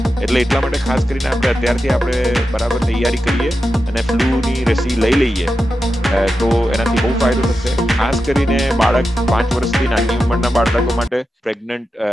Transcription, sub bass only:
\new Staff \with { instrumentName = "Sub bass" } { \clef bass \time 4/4 \key bes \phrygian \tempo 4 = 130 r16 bes,,16 bes,,16 bes,,16 r16 bes,,16 bes,,16 bes,,16 r16 bes,,16 bes,,16 bes,,16 r16 bes,,16 bes,,16 bes,,16 | r16 bes,,16 bes,,16 bes,,16 r16 bes,,16 bes,,16 bes,,16 r16 bes,,16 bes,,16 bes,,16 r16 bes,,16 bes,,16 bes,,16 | r16 bes,,16 bes,,16 bes,,16 r16 bes,,16 bes,,16 bes,,16 r16 bes,,16 bes,,16 bes,,16 r16 bes,,16 bes,,16 bes,,16 | r16 bes,,16 bes,,16 bes,,16 r16 bes,,16 bes,,16 bes,,16 r16 bes,,16 bes,,16 bes,,16 r16 bes,,16 bes,,16 bes,,16 |
r16 bes,,16 bes,,16 bes,,16 r16 bes,,16 bes,,16 bes,,16 r16 bes,,16 bes,,16 bes,,16 r16 bes,,16 bes,,16 bes,,16 | r16 bes,,16 bes,,16 bes,,16 r16 bes,,16 bes,,16 bes,,16 r16 bes,,16 bes,,16 bes,,16 r16 bes,,16 bes,,16 bes,,16 | }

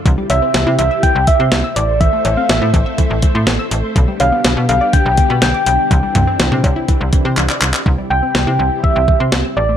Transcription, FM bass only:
\new Staff \with { instrumentName = "FM bass" } { \clef bass \time 4/4 \key c \major \tempo 4 = 123 c,16 r16 c,16 r16 c,16 c16 c,16 r8 c,16 r16 c16 c,16 r16 a,,8~ | a,,16 r16 a,,16 r16 a,,16 a,16 a,,16 r8 a,,16 r16 a,16 a,,16 r16 a,,16 r16 | b,,16 r16 b,,16 r16 b,,16 b,16 b,,16 r8 b,,16 r16 b,16 b,,16 r16 b,,16 r16 | c,16 r16 c,16 r16 c,16 c16 c,16 r8 c,16 r16 c16 c,16 r16 c,16 r16 |
c,16 r16 c,16 r16 c,16 c16 c,16 r8 c,16 r16 c16 c,16 r16 a,,8 | }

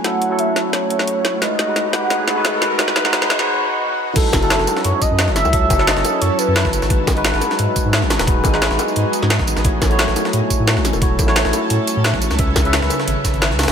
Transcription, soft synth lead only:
\new Staff \with { instrumentName = "Soft synth lead" } { \time 4/4 \key fis \dorian \tempo 4 = 175 fis''4 e''4 cis''2 | dis''4. fis''2 r8 | r1 | a'2 cis''8 dis''4 e''8~ |
e''4 dis''4 cis''8 b'4.~ | b'8 r2. r8 | r1 | r1 |
r1 | r1 | }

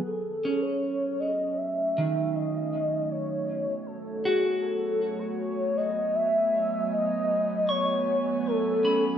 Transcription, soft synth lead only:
\new Staff \with { instrumentName = "Soft synth lead" } { \time 3/4 \key a \lydian \tempo 4 = 78 a'8. cis''8. dis''8 e''4 | dis''4 cis''4 a'8 gis'8 | a'8. cis''8. dis''8 e''4 | dis''4 cis''4 a'8. r16 | }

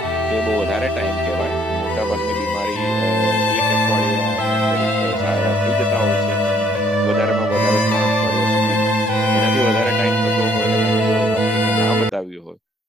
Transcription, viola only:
\new Staff \with { instrumentName = "Viola" } { \time 3/4 \key e \minor \tempo 4 = 76 g'2~ g'8 r8 | \key a \minor c''4 d''8 c''8 e''4 | b'4 b'4 d''8 e''8 | d''4 c''8 c''8 b'4~ |
b'4 a'4 b'8 a'8 | }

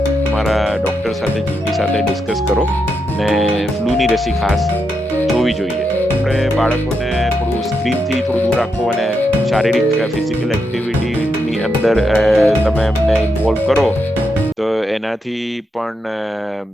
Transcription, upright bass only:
\new Staff \with { instrumentName = "Upright bass" } { \clef bass \time 4/4 \key ges \major \tempo 4 = 149 des,4. f,4 f,8 ges,4~ | ges,4. des,4. f,4~ | f,4. bes,,4 d,8 ees,4~ | ees,4. ees,4. aes,,4~ |
aes,,4. des,4 f,8 ges,4~ | ges,4. bes,4. ces4~ | ces4. b,4. fes,4~ | fes,4. b,,4. des,4~ |
des,4. ges,4. ces,4 | }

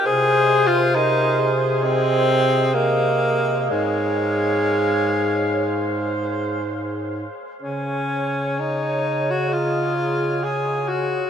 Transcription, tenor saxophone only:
\new Staff \with { instrumentName = "Tenor saxophone" } { \time 4/4 \key aes \mixolydian \tempo 4 = 64 \tuplet 3/2 { aes'4 f'8 } ees'8. r16 c'4 bes4 | aes2. r4 | des'4 ees'8. ges'16 f'4 aes'8 ges'8 | }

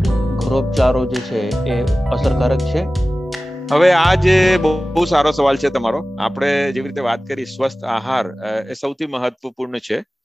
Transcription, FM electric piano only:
\new Staff \with { instrumentName = "FM electric piano" } { \time 6/8 \key a \minor \tempo 4. = 55 << { r2 <b' e''>16 <d'' g''>8 <e'' b''>16~ | <e'' b''>16 r4. r16 a''8 e''8 | r2. | r2. | } \\ { <a, g c' b' d''>2. | <d c' fis' b' e''>2. | <a, g c' b' d''>2.~ | <a, g c' b' d''>2. | } >> }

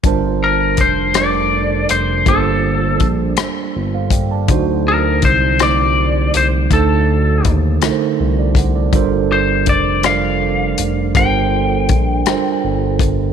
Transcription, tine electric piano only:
\new Staff \with { instrumentName = "Tine electric piano" } { \time 6/8 \key g \minor \tempo 4. = 54 << { r2. | r2 r16 <c'' f''>16 <d'' g''>16 <d'' a''>16~ | <d'' a''>16 r2 r8. | r2 r16 <a' d''>16 <c'' fis''>16 <a' d''>16~ |
<a' d''>16 r2 r8. | r2. | } \\ { <g d' f' bes' c'' a''>4 r8 <g d' f' a' bes' d''>4 r8 | <g bes d' f' a' c''>4 r2 | <d fis ees' fis' c''>4 r8 <d a ees' fis' c''>4 r8 | <d a ees' fis' a'>4 r8 <d a ees' fis' bes' c''>4 r8 |
<g d' f' a' bes' c''>4 r8 <g d' f' a' bes' d''>4 r8 | <g d' f' a' bes' c''>4 r8 <g d' f' a' bes' c''>4 r8 | } >> }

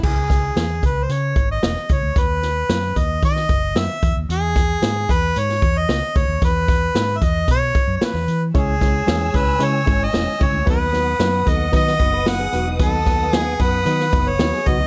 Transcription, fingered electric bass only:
\new Staff \with { instrumentName = "Fingered electric bass" } { \clef bass \time 4/4 \key e \major \tempo 4 = 113 cis,4 e,8 cis,8 cis8 gis,,8 e,,16 r16 cis,16 d,16 | dis,4 fis,8 dis,8 dis8 fis,,8 fis,16 r16 e,16 dis,16 | e,4 gis,8 e,8 gis,8 e,8 cis,16 r16 d,16 dis,16 | e,4 gis,8 e,8 b,8 r16 fis,16 r16 e,16 e8 |
cis,4 e,8 cis,8 cis8 gis,,8 e,,16 r16 cis,16 d,16 | dis,4 fis,8 dis,8 dis8 fis,,4 e,,8 | dis,4. fis,8 dis8 fis,,8 dis,16 r16 cis,16 d,16 | }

